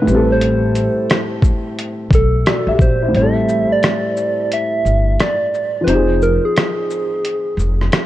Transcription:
Already playing: B4
0.02 A2
0.06 A1 G3, shaker
0.10 C4
0.15 A4
0.32 C5
0.41 C5, closed hi-hat
0.75 closed hi-hat, shaker
1.10 cross-stick, closed hi-hat
1.42 kick, shaker
1.79 closed hi-hat
2.11 B1, kick, closed hi-hat, shaker
2.15 A4
2.46 F#4 D5, cross-stick, closed hi-hat
2.67 A1 G4 E5
2.79 A#1 C5, kick, shaker
3.02 E4 C5
3.08 A2
3.13 A1 G3, closed hi-hat
3.17 C4 E5
3.21 A4
3.49 shaker
3.72 D5
3.83 cross-stick, closed hi-hat
4.17 shaker
4.52 E5, closed hi-hat
4.85 G1, shaker
5.20 D5, cross-stick, closed hi-hat
5.54 shaker
5.81 F3 B4
5.85 F1 C4 C5, closed hi-hat
5.90 D#4
5.94 G#4
6.22 A#4, shaker
6.45 G#4
6.57 cross-stick, closed hi-hat
6.91 shaker
7.25 closed hi-hat
7.57 F1, shaker
7.81 cross-stick
7.92 cross-stick, closed hi-hat

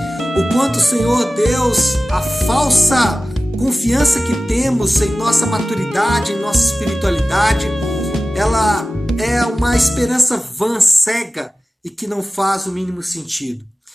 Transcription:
Already playing: E3 A#3 C4 D4 A4 F5
0.04 muted clean electric guitar stroke, ride
0.18 E3 A#3 C4 C#4 D4 A#4 E5, ride
0.35 F2 B3, ride
0.50 A#3, muted fingered electric bass stroke, snare, ride
0.68 A#2, ride
0.82 D5, muted clean electric guitar stroke, ride
0.99 A#1 A3, ride
1.14 ride
1.45 A1 B3 C5, kick, ride
1.63 snare, ride
1.77 C2 C#4, snare, ride
1.95 kick
2.09 G1 D#5, muted clean electric guitar stroke, kick, open hi-hat, ride
2.26 D4, snare, ride
2.41 G#1 E3 G#3 C4 D#4 F#4, kick, hi-hat pedal, ride
2.58 muted clean electric guitar stroke, ride
2.72 E3 G#3 C4 D#4 F#4, ride
2.90 F#1 B3, ride
3.04 F#1 G#3, snare, ride
3.22 ride
3.36 G#1, muted clean electric guitar stroke, kick, ride
3.53 G#3, ride
3.68 ride
3.86 C2
3.99 B3 A#4, kick, ride
4.18 E2, ride
4.32 G#2 C4, snare, ride
4.50 kick
4.64 C3, muted clean electric guitar stroke, open hi-hat, ride
4.81 C2 D#4, ride
4.95 C#2 E3 A#3 C#4 D#4 G#4, kick, hi-hat pedal, ride
5.13 muted clean electric guitar stroke, ride
5.27 E3 A#3 C#4 D#4 G#4 A#4, ride
5.44 G#2 A#3, ride
5.59 G#3, muted fingered electric bass stroke, snare, ride
5.77 C#3, ride
5.91 G#4, muted clean electric guitar stroke, ride
6.08 D#2 G#3, ride
6.22 C#5, ride
6.40 ride
6.54 C#2 A#3, kick, ride
6.72 ride
6.86 E2 C#4, snare, ride
7.04 kick
7.18 C2, muted clean electric guitar stroke, kick, open hi-hat, ride
7.35 E4, ride
7.49 C#2 E3 A#3 C#4 D#4 G#4, kick, hi-hat pedal, ride
7.67 muted clean electric guitar stroke
7.81 D#3 A#3 C#4 D#4 F#4, ride
7.88 E4
7.99 B1 A#3, ride
8.13 C#2 G#3, snare, ride
8.45 D#2, muted clean electric guitar stroke, kick, ride
8.63 G#3, ride
8.77 ride
8.95 G#1
9.09 A#3, kick, ride
9.26 C#2, snare, ride
9.41 C#4, snare, ride
9.58 E2, kick
9.72 C#2 E3 C#4 E4 A#4 E5, kick, crash

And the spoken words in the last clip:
O quanto, Senhor Deus, a falsa confiança que temos em nossa maturidade, em nossa espiritualidade, ela é uma esperança vã, cega, e que não faz o mínimo sentido.